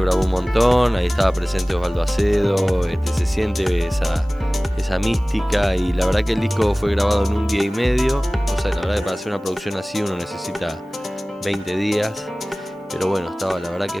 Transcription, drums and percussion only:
0.11 closed hi-hat, cabasa
0.22 kick, closed hi-hat, cabasa
0.36 cabasa
0.61 closed hi-hat, cabasa
0.71 kick, cross-stick, closed hi-hat, cabasa
0.85 cabasa
1.10 closed hi-hat, cabasa
1.20 kick, closed hi-hat, cabasa
1.35 cabasa
1.59 closed hi-hat, cabasa
1.70 kick, cross-stick, closed hi-hat, cabasa
1.84 cabasa
2.08 closed hi-hat, cabasa
2.19 kick, closed hi-hat, cabasa
2.33 cabasa
2.57 closed hi-hat, cabasa
2.68 kick, cross-stick, closed hi-hat, cabasa
2.82 cabasa
3.07 closed hi-hat, cabasa
3.17 kick, closed hi-hat, cabasa
3.31 cabasa
3.56 closed hi-hat, cabasa
3.66 kick, cross-stick, closed hi-hat, cabasa
3.81 cabasa
4.05 closed hi-hat, cabasa
4.16 kick, closed hi-hat, cabasa
4.30 cabasa
4.54 closed hi-hat, cabasa
4.65 kick, cross-stick, closed hi-hat, cabasa
4.79 cabasa
5.03 closed hi-hat, cabasa
5.14 kick, closed hi-hat, cabasa
5.28 cabasa
5.52 closed hi-hat, cabasa
5.63 kick, cross-stick, closed hi-hat, cabasa
5.77 cabasa
6.01 closed hi-hat, cabasa
6.12 kick, closed hi-hat, cabasa
6.26 cabasa
6.51 closed hi-hat, cabasa
6.62 kick, cross-stick, closed hi-hat, cabasa
6.76 cabasa
7.00 closed hi-hat, cabasa
7.11 closed hi-hat, cabasa
7.25 cabasa
7.49 closed hi-hat, cabasa
7.60 cross-stick, closed hi-hat, cabasa
7.74 cabasa
7.98 closed hi-hat, cabasa
8.09 closed hi-hat, cabasa
8.23 cabasa
8.34 cross-stick
8.48 closed hi-hat, cabasa
8.58 cross-stick, closed hi-hat, cabasa
8.72 cross-stick, cabasa
8.83 cross-stick
8.97 cross-stick, closed hi-hat, cabasa
9.08 cabasa
9.22 cabasa
9.46 cabasa
9.57 cross-stick, cabasa
9.71 cabasa
9.95 cabasa
10.06 cabasa
10.20 cabasa
10.45 cabasa
10.55 cross-stick, cabasa
10.69 cabasa
10.94 cabasa
11.04 cabasa
11.18 cabasa
11.43 cabasa
11.54 cross-stick, cabasa
11.68 cabasa
11.92 cabasa
12.03 cabasa
12.17 cabasa
12.41 cabasa
12.52 cross-stick, cabasa
12.66 cabasa
12.90 cabasa
13.01 cabasa
13.15 cabasa
13.40 cabasa
13.50 cross-stick, cabasa
13.64 cabasa
13.89 cabasa

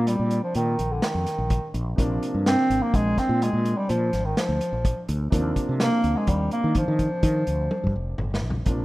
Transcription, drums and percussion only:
0.07 closed hi-hat
0.31 closed hi-hat
0.55 closed hi-hat
0.79 closed hi-hat
1.02 snare, closed hi-hat
1.26 snare, closed hi-hat
1.50 kick, closed hi-hat
1.74 closed hi-hat
1.98 kick, closed hi-hat
2.23 closed hi-hat
2.46 snare, closed hi-hat
2.71 closed hi-hat
2.94 kick, closed hi-hat
3.18 kick, snare, closed hi-hat
3.42 closed hi-hat
3.65 closed hi-hat
3.89 closed hi-hat
4.13 snare, closed hi-hat
4.37 snare, closed hi-hat
4.61 closed hi-hat
4.85 kick, closed hi-hat
5.09 closed hi-hat
5.32 kick, closed hi-hat
5.56 kick, closed hi-hat
5.80 snare, closed hi-hat
6.04 closed hi-hat
6.27 kick, closed hi-hat
6.51 closed hi-hat
6.75 kick, closed hi-hat
6.99 kick, closed hi-hat
7.23 kick, closed hi-hat
7.47 closed hi-hat
7.71 high tom
7.87 kick
8.18 mid tom
8.34 snare
8.50 floor tom
8.66 kick, closed hi-hat

